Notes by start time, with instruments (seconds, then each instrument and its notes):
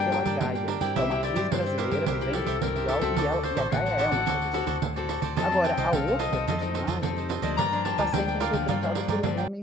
Already playing: fingered electric bass G2, nylon-string guitar G3, cavaquinho D4 A#4 D5 G5, clarinet G5
0.00 nylon-string guitar A#3 D4 G4, pandeiro
0.12 cavaquinho D4 A#4 D5 G5, pandeiro
0.25 fingered electric bass G2, cavaquinho D4 A#4 D5 G5, pandeiro
0.41 fingered electric bass G2, nylon-string guitar D3 A#3 D4 G4, pandeiro
0.55 cavaquinho A#4 D5 G5, pandeiro
0.68 cavaquinho D4 A#4 D5 G5, pandeiro
0.81 fingered electric bass G2, nylon-string guitar C4 E4 G4, cavaquinho A#4 D5 G5, pandeiro
0.96 fingered electric bass C2, nylon-string guitar C3, cavaquinho E4 G4 C5 E5, clarinet E5, pandeiro
1.11 nylon-string guitar C4 E4 G4, pandeiro
1.23 cavaquinho E4 G4 C5 E5, clarinet D5, pandeiro
1.36 fingered electric bass G2, cavaquinho E4 G4 C5 E5, pandeiro
1.51 nylon-string guitar G2 C4 E4 G4, fingered electric bass G2, clarinet C5, pandeiro
1.66 cavaquinho G4 C5 E5, pandeiro
1.78 cavaquinho E4 G4 C5 E5, clarinet A#4, pandeiro
1.91 fingered electric bass G2, nylon-string guitar C4 E4 G4, cavaquinho G4 C5 E5, pandeiro
2.06 fingered electric bass C2, nylon-string guitar C3, cavaquinho E4 G4 C5 E5, clarinet A#4, pandeiro
2.21 nylon-string guitar C4 E4 G4, pandeiro
2.33 cavaquinho E4 G4 C5 E5, clarinet A4, pandeiro
2.46 fingered electric bass C2, cavaquinho E4 G4 C5 E5, pandeiro
2.62 fingered electric bass C2, nylon-string guitar G2 C4 E4 G4, clarinet A#4, pandeiro
2.76 cavaquinho G4 C5 E5, pandeiro
2.88 cavaquinho E4 G4 C5 E5, clarinet A4, pandeiro
3.01 fingered electric bass C#2, nylon-string guitar C4 F#4 A4, cavaquinho G4 C5 E5, pandeiro
3.17 fingered electric bass D2, nylon-string guitar D3, cavaquinho F#4 A4 C5 D5, pandeiro
3.31 pandeiro
3.43 cavaquinho F#4 A4 C5 D5, clarinet C5, pandeiro
3.57 fingered electric bass A1, cavaquinho F#4 A4 C5 D5, pandeiro
3.72 fingered electric bass A1, nylon-string guitar A2 C4 F#4 A4, clarinet F#5, pandeiro
3.86 cavaquinho A4 C5 D5, pandeiro
3.98 cavaquinho F#4 A4 C5 D5, pandeiro
4.11 fingered electric bass A1, nylon-string guitar C4 F#4 A4, cavaquinho A4 C5 D5, pandeiro
4.26 fingered electric bass D2, nylon-string guitar D3, cavaquinho F#4 A4 C5 D5, pandeiro
4.42 pandeiro
4.53 nylon-string guitar C4 F#4 A4, cavaquinho F#4 A4 C5 D5, pandeiro
4.67 fingered electric bass D2, cavaquinho F#4 A4 C5 D5, pandeiro
4.82 fingered electric bass D2, nylon-string guitar A2, pandeiro
4.96 nylon-string guitar C4 F#4 A4, cavaquinho A4 C5 D5, pandeiro
5.08 cavaquinho F#4 A4 C5 D5, pandeiro
5.22 fingered electric bass D2, cavaquinho A4 C5 D5, pandeiro
5.36 fingered electric bass F2, nylon-string guitar F3 C4 D#4 A4, cavaquinho F4 A4 C5 D#5, clarinet A5, pandeiro
5.51 nylon-string guitar C4 D#4 A4, pandeiro
5.64 cavaquinho F4 A4 C5 D#5, clarinet G5, pandeiro
5.77 fingered electric bass C2, cavaquinho F4 A4 C5 D#5, pandeiro
5.92 fingered electric bass C2, nylon-string guitar C3 C4 D#4 A4, clarinet F5, pandeiro
6.07 cavaquinho A4 C5 D#5, pandeiro
6.19 cavaquinho F4 A4 C5 D#5, clarinet D#5, pandeiro
6.32 fingered electric bass C2, nylon-string guitar C4 D#4 A4, cavaquinho A4 C5 D#5, pandeiro
6.47 fingered electric bass F2, nylon-string guitar F3, cavaquinho F4 A4 C5 D#5, clarinet D#5, pandeiro
6.61 nylon-string guitar C4 D#4 A4, pandeiro
6.74 cavaquinho F4 A4 C5 D#5, pandeiro
6.87 fingered electric bass F2, cavaquinho F4 A4 C5 D#5, pandeiro
7.02 fingered electric bass F2, nylon-string guitar C3 C4 D#4 A4, pandeiro
7.17 cavaquinho A4 C5 D#5, pandeiro
7.29 cavaquinho F4 A4 C5 D#5, pandeiro
7.42 fingered electric bass D2, nylon-string guitar F3 A#3 D4, cavaquinho A4 C5 D#5, pandeiro
7.57 nylon-string guitar G2, fingered electric bass G2, cavaquinho F4 A#4 D5 G5, clarinet A#5, pandeiro
7.72 nylon-string guitar F3 A#3 D4, pandeiro
7.85 cavaquinho F4 A#4 D5 G5, clarinet A5, pandeiro
7.98 fingered electric bass D2, cavaquinho F4 A#4 D5 G5, pandeiro
8.13 fingered electric bass D2, nylon-string guitar D3 F3 A#3 D4, clarinet G5, pandeiro
8.27 cavaquinho A#4 D5 G5, pandeiro
8.40 cavaquinho F4 A#4 D5 G5, clarinet F5, pandeiro
8.53 fingered electric bass D2, nylon-string guitar F3 A#3 D4, cavaquinho D5 G5, pandeiro
8.68 nylon-string guitar G2, fingered electric bass G2, cavaquinho F4 A#4 D5 G5, clarinet F5, pandeiro
8.82 nylon-string guitar F3 A#3 D4, pandeiro
8.95 cavaquinho F4 A#4 D5 G5, pandeiro
9.08 fingered electric bass G2, cavaquinho F4 A#4 D5 G5, pandeiro
9.23 fingered electric bass G2, nylon-string guitar D3 F3 A#3 D4, pandeiro
9.37 cavaquinho A#4 D5 G5, pandeiro